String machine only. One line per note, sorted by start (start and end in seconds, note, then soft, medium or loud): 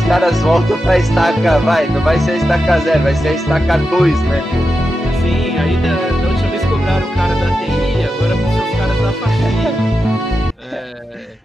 0.00 2.11 C#4 medium
0.05 4.22 A3 medium
0.05 2.13 E4 medium
0.05 2.13 C#5 medium
2.15 4.24 E4 medium
2.15 4.24 F#4 medium
2.15 4.24 D5 medium
4.26 6.34 G#3 medium
4.26 6.34 B3 medium
4.26 6.34 E4 medium
4.26 6.34 B4 medium
6.36 10.51 A3 medium
6.36 10.51 C#4 medium
6.36 8.45 F#4 medium
6.36 10.51 C#5 medium
8.47 10.51 E4 medium